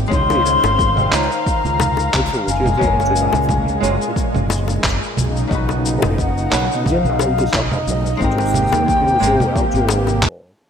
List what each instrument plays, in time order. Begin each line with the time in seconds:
0.08 fretless electric bass C#2, analog synth pad D#3 C5 F5, nylon-string guitar G#3 C#4 D#4, kick, low conga
0.13 nylon-string guitar F4 C5, flute C6, shaker
0.30 high bongo, shaker
0.46 shaker
0.63 fretless electric bass G#1, high bongo, shaker
0.79 kick, shaker
0.97 low conga, shaker
1.10 fretless electric bass C#2, nylon-string guitar G#3 C#4 D#4 F4 C5, flute A#5, clap, shaker
1.32 shaker
1.46 kick, shaker
1.64 fretless electric bass C#2, shaker
1.80 high bongo, low conga, shaker
1.97 high bongo, shaker
2.14 fretless electric bass C#2, kick, clap, shaker
2.33 shaker
2.47 fretless electric bass F#1, analog synth pad A#2 G#3, flute G#5, shaker
2.66 low conga, shaker
2.77 fretless electric bass F#1, nylon-string guitar G#3 C#4 F4
2.81 nylon-string guitar F#4 A#4, kick, shaker
3.00 high bongo, shaker
3.16 shaker
3.33 fretless electric bass C#2, high bongo, shaker
3.49 kick, low conga, shaker
3.68 shaker
3.80 fretless electric bass F#1, nylon-string guitar G#3 C#4 F4 F#4 A#4, shaker
4.02 shaker
4.16 kick, shaker
4.34 fretless electric bass F#1, low conga, shaker
4.50 high bongo, shaker
4.68 high bongo, shaker
4.84 fretless electric bass F#1, kick, clap, shaker
5.03 shaker
5.17 fretless electric bass B1, analog synth pad C#3 D#4, low conga, shaker
5.37 shaker
5.47 fretless electric bass B1, nylon-string guitar A#2 D#4, kick
5.52 nylon-string guitar F#4 B4, shaker
5.69 high bongo, shaker
5.86 shaker
6.02 fretless electric bass F#1, high bongo, low conga, shaker
6.18 flute F#5, kick, shaker
6.38 shaker
6.50 fretless electric bass B1, nylon-string guitar A#3 C#4 D#4 F#4 B4, clap, shaker
6.72 shaker
6.86 flute F5, kick, low conga, shaker
7.04 fretless electric bass B1, shaker
7.19 high bongo, shaker
7.38 high bongo, shaker
7.53 fretless electric bass B1, flute D#5, kick, clap, shaker
7.72 low conga, shaker
7.87 fretless electric bass B1, shaker
8.06 shaker
8.17 fretless electric bass G#1, analog synth pad C3 A#3 G4, nylon-string guitar G#3 C4 D#4, kick
8.22 nylon-string guitar G4 A#4, flute G5, shaker
8.38 high bongo, shaker
8.54 low conga, shaker
8.72 fretless electric bass D#2, high bongo, shaker
8.88 kick, shaker
9.08 shaker
9.20 fretless electric bass G#1, nylon-string guitar G#3 C4 D#4 G4 A#4, shaker
9.40 low conga, shaker
9.56 kick, shaker
9.74 fretless electric bass G#1, shaker
9.89 high bongo, shaker
10.07 high bongo, shaker
10.23 fretless electric bass D#2, kick, clap, low conga, shaker